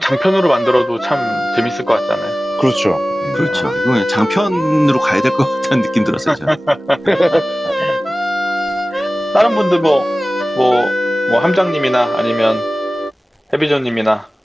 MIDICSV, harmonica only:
0, 0, Header, 1, 2, 480
1, 0, Start_track
1, 0, Tempo, 589333
1, 761, Time_signature, 12, 3, 24, 8
1, 10683, End_track
2, 0, Start_track
2, 0, Title_t, "Harmonica"
2, 0, Program_c, 0, 22
2, 70, Note_on_c, 0, 74, 82
2, 550, Note_off_c, 0, 74, 0
2, 550, Note_on_c, 0, 72, 82
2, 743, Note_off_c, 0, 72, 0
2, 810, Note_on_c, 0, 77, 95
2, 1473, Note_off_c, 0, 77, 0
2, 1526, Note_on_c, 0, 74, 85
2, 2242, Note_on_c, 0, 73, 76
2, 2255, Note_off_c, 0, 74, 0
2, 2727, Note_on_c, 0, 71, 71
2, 2739, Note_off_c, 0, 73, 0
2, 2944, Note_off_c, 0, 71, 0
2, 2965, Note_on_c, 0, 71, 70
2, 3446, Note_off_c, 0, 71, 0
2, 3446, Note_on_c, 0, 69, 70
2, 3631, Note_off_c, 0, 69, 0
2, 3679, Note_on_c, 0, 72, 77
2, 5068, Note_off_c, 0, 72, 0
2, 5824, Note_on_c, 0, 74, 81
2, 6312, Note_off_c, 0, 74, 0
2, 6312, Note_on_c, 0, 72, 81
2, 6501, Note_off_c, 0, 72, 0
2, 6565, Note_on_c, 0, 77, 96
2, 7231, Note_off_c, 0, 77, 0
2, 7283, Note_on_c, 0, 74, 86
2, 7763, Note_off_c, 0, 74, 0
2, 7763, Note_on_c, 0, 72, 86
2, 7950, Note_off_c, 0, 72, 0
2, 8011, Note_on_c, 0, 73, 82
2, 8337, Note_off_c, 0, 73, 0
2, 8337, Note_on_c, 0, 71, 82
2, 8488, Note_on_c, 0, 74, 77
2, 8500, Note_off_c, 0, 71, 0
2, 8706, Note_off_c, 0, 74, 0
2, 8727, Note_on_c, 0, 71, 69
2, 9443, Note_on_c, 0, 74, 84
2, 9455, Note_off_c, 0, 71, 0
2, 10683, Note_off_c, 0, 74, 0
2, 10683, End_track
0, 0, End_of_file